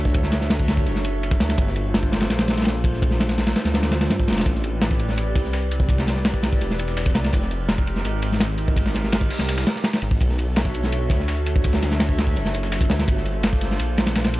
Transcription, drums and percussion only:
0.05 kick
0.14 kick, ride
0.23 snare
0.32 snare, ride
0.41 snare
0.50 snare, ride
0.60 kick
0.68 snare, ride
0.77 kick
0.86 snare, ride
0.95 snare
1.05 ride
1.23 ride
1.31 kick, ride
1.40 snare, ride
1.49 snare, ride
1.58 kick, ride
1.67 snare
1.76 ride
1.94 snare, ride
2.03 kick
2.12 snare, ride
2.20 snare, ride
2.30 snare, ride
2.39 snare, ride
2.48 snare, ride
2.57 snare, ride
2.62 snare, ride
2.65 snare, ride
2.84 kick, ride
2.93 snare
3.02 kick, ride
3.11 snare
3.20 snare, ride
3.29 snare, ride
3.38 snare, ride
3.47 snare, ride
3.56 snare, ride
3.65 snare, ride
3.74 snare, ride
3.83 snare, ride
3.91 snare, ride
4.01 snare, ride
4.10 snare, ride
4.20 kick
4.28 snare, ride
4.32 snare, ride
4.37 snare, ride
4.40 snare, ride
4.46 kick, closed hi-hat, ride
4.55 snare
4.64 closed hi-hat, ride
4.82 snare, closed hi-hat, ride
4.91 kick
4.99 closed hi-hat, ride
5.09 snare, closed hi-hat
5.17 closed hi-hat, ride
5.35 kick, open hi-hat, ride
5.44 snare
5.53 snare, closed hi-hat, ride
5.62 closed hi-hat
5.71 closed hi-hat, ride
5.80 kick
5.89 kick, closed hi-hat, ride
5.98 snare
6.07 snare, closed hi-hat, ride
6.16 snare
6.25 snare, closed hi-hat, ride
6.34 kick
6.43 snare, closed hi-hat, ride
6.53 kick
6.61 snare, closed hi-hat, ride
6.70 snare
6.79 closed hi-hat, ride
6.88 snare
6.97 snare, closed hi-hat, ride
7.06 kick, snare, ride
7.15 snare, closed hi-hat, ride
7.24 snare, ride
7.33 kick, closed hi-hat, ride
7.42 snare
7.51 closed hi-hat, ride
7.69 snare, closed hi-hat, ride
7.78 kick
7.87 closed hi-hat, ride
7.96 snare, closed hi-hat
8.05 closed hi-hat, ride
8.22 open hi-hat, ride
8.32 snare
8.40 snare, closed hi-hat, ride
8.50 closed hi-hat
8.58 closed hi-hat, ride
8.68 kick
8.76 kick, closed hi-hat, ride
8.86 snare
8.94 snare, closed hi-hat, ride
9.04 snare
9.13 snare, closed hi-hat, ride
9.21 kick
9.30 snare, closed hi-hat, open hi-hat
9.39 snare, closed hi-hat
9.49 snare, closed hi-hat, ride
9.58 snare, closed hi-hat
9.67 snare, closed hi-hat, ride
9.76 snare
9.84 snare, closed hi-hat, ride
9.93 snare, ride
10.02 closed hi-hat, ride
10.11 kick
10.20 kick, closed hi-hat, ride
10.29 snare
10.38 closed hi-hat, ride
10.56 snare, closed hi-hat, ride
10.65 kick
10.74 closed hi-hat, ride
10.83 snare, closed hi-hat
10.92 closed hi-hat, ride
11.10 kick, open hi-hat, ride
11.20 snare
11.28 snare, closed hi-hat, ride
11.37 closed hi-hat
11.46 closed hi-hat, ride
11.56 kick
11.64 kick, closed hi-hat, ride
11.73 snare
11.82 snare, closed hi-hat, ride
11.91 snare
12.00 snare, closed hi-hat, ride
12.09 kick
12.18 snare, closed hi-hat, ride
12.27 kick
12.36 snare, closed hi-hat, ride
12.45 snare
12.54 closed hi-hat, ride
12.63 snare
12.72 snare, closed hi-hat, ride
12.81 kick, snare, ride
12.90 snare, closed hi-hat, ride
12.99 snare, ride
13.08 kick, closed hi-hat, ride
13.17 snare
13.25 closed hi-hat, ride
13.43 snare, closed hi-hat, ride
13.53 kick
13.61 snare, closed hi-hat, ride
13.71 snare, closed hi-hat
13.79 closed hi-hat, ride
13.98 snare, open hi-hat, ride
14.07 snare, ride
14.15 snare, closed hi-hat, ride
14.24 snare, closed hi-hat, ride
14.34 closed hi-hat, ride

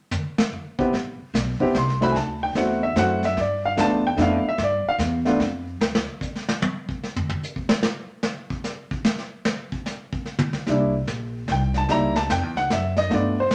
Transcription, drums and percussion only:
0.11 floor tom, hi-hat pedal
0.38 snare
0.53 floor tom
0.79 kick
0.93 brush sweep, kick, snare
1.34 kick, snare, hi-hat pedal
1.60 kick
1.74 kick, snare
1.88 snare
2.02 snare
2.15 brush sweep, kick, snare
2.55 kick, snare
2.96 kick, snare, hi-hat pedal
3.23 snare
3.37 brush sweep, kick, snare
3.77 kick, snare, hi-hat pedal
4.18 kick, snare
4.58 brush sweep, kick, snare
4.99 kick, snare, hi-hat pedal
5.25 snare
5.40 kick, snare
5.81 snare
5.95 snare
6.21 kick, hi-hat pedal
6.35 snare
6.49 snare
6.62 high tom
6.89 kick
7.03 snare
7.16 floor tom
7.29 floor tom
7.43 hi-hat pedal
7.56 kick
7.69 snare
7.83 snare
8.23 snare
8.50 kick
8.64 snare, hi-hat pedal
8.91 kick
9.05 snare
9.18 snare
9.45 snare
9.72 kick
9.86 snare, hi-hat pedal
10.13 kick
10.25 snare
10.39 mid tom
10.53 snare
10.67 brush sweep, kick, snare
11.07 kick, snare, hi-hat pedal
11.48 kick, snare
11.74 snare
11.89 brush sweep, kick, snare
12.16 snare
12.30 kick, snare, hi-hat pedal
12.57 snare
12.70 kick, snare, hi-hat pedal
12.97 snare
13.11 brush sweep, kick, snare
13.51 kick, snare, hi-hat pedal

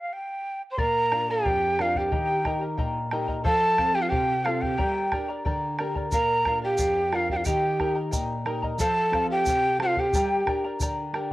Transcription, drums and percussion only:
0.78 bombo low
1.12 bombo rim
1.45 bombo low
1.79 bombo rim
1.95 bombo low
2.12 bombo low
2.45 bombo rim, bombo low
2.78 bombo low
3.11 bombo rim
3.28 bombo low
3.45 bombo low
3.78 bombo rim, bombo low
4.12 bombo low
4.46 bombo rim
4.62 bombo low
4.79 bombo low
5.12 bombo rim, bombo low
5.45 bombo low
5.79 bombo rim
5.96 bombo low
6.12 bombo low, shaker
6.45 bombo rim, bombo low
6.78 bombo low, shaker
7.13 bombo rim
7.29 bombo low
7.45 bombo low, shaker
7.80 bombo rim, bombo low
8.13 bombo low, shaker
8.46 bombo rim
8.63 bombo low
8.79 bombo low, shaker
9.13 bombo rim, bombo low
9.46 bombo low, shaker
9.80 bombo rim
9.96 bombo low
10.13 bombo low, shaker
10.47 bombo rim, bombo low
10.80 bombo low, shaker
11.14 bombo rim

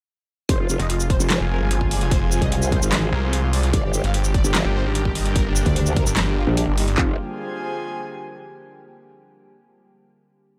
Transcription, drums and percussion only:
0.49 kick, closed hi-hat
0.69 shaker
0.80 closed hi-hat
0.90 closed hi-hat
1.00 shaker
1.10 kick, closed hi-hat
1.20 shaker
1.30 snare, clap, closed hi-hat
1.71 closed hi-hat
1.81 kick
1.91 open hi-hat
2.01 closed hi-hat
2.11 kick, closed hi-hat
2.32 shaker
2.42 kick, closed hi-hat
2.52 closed hi-hat
2.62 shaker
2.72 kick, closed hi-hat
2.82 shaker
2.92 snare, clap, closed hi-hat
3.33 closed hi-hat
3.53 open hi-hat
3.63 closed hi-hat
3.73 kick, closed hi-hat
3.94 shaker
4.04 closed hi-hat
4.14 closed hi-hat
4.24 shaker
4.34 kick, closed hi-hat
4.45 shaker
4.55 snare, clap, closed hi-hat
4.95 closed hi-hat
5.05 kick
5.15 open hi-hat
5.26 closed hi-hat
5.36 kick, closed hi-hat
5.56 shaker
5.66 kick, closed hi-hat
5.76 closed hi-hat
5.86 shaker
5.96 kick, closed hi-hat
6.07 shaker
6.17 snare, clap, closed hi-hat
6.57 closed hi-hat
6.78 open hi-hat
6.88 closed hi-hat
6.98 kick, clap

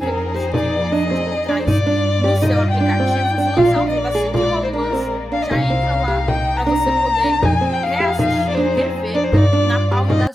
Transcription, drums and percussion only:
0.54 frame drum
1.10 frame drum
1.67 frame drum
2.43 frame drum
3.00 frame drum
3.58 frame drum
4.34 frame drum
4.92 frame drum
5.51 frame drum
6.28 frame drum
6.85 frame drum
7.42 frame drum
8.19 frame drum
8.77 frame drum
9.33 frame drum
10.10 frame drum

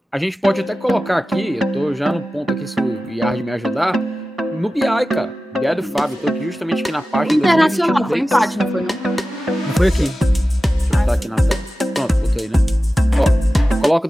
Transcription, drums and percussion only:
5.98 snare
6.85 cross-stick, snare
7.30 snare
8.89 snare
9.18 cross-stick, snare
9.77 kick, closed hi-hat, crash, shaker
9.92 shaker
10.06 closed hi-hat, shaker
10.21 kick, shaker
10.35 closed hi-hat, shaker
10.50 shaker
10.64 kick, snare, closed hi-hat, shaker
10.80 shaker
10.93 kick, closed hi-hat, shaker
11.09 shaker
11.22 closed hi-hat
11.38 kick, shaker
11.51 cross-stick, snare, closed hi-hat, shaker
11.67 shaker
11.80 closed hi-hat, shaker
11.96 snare, shaker
12.10 kick, closed hi-hat, shaker
12.25 shaker
12.39 closed hi-hat, shaker
12.54 kick, shaker
12.68 closed hi-hat, shaker
12.83 shaker
12.97 closed hi-hat, shaker
13.12 high timbale, shaker
13.26 kick, closed hi-hat, shaker
13.41 shaker
13.55 kick, snare, closed hi-hat, high timbale
13.71 shaker
13.84 cross-stick, snare, closed hi-hat, high timbale, shaker

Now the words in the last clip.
a gente pode até colocar aqui, eu tô já no ponto aqui, se o Yard me ajudar, no BI, cara. BI do Fábio, tô aqui justamente aqui na página. O Internacional 2023. foi empate, não foi, não? Mas foi aqui. aqui Deixa eu botar aqui na tela. Pronto, botei, né? Ó, coloca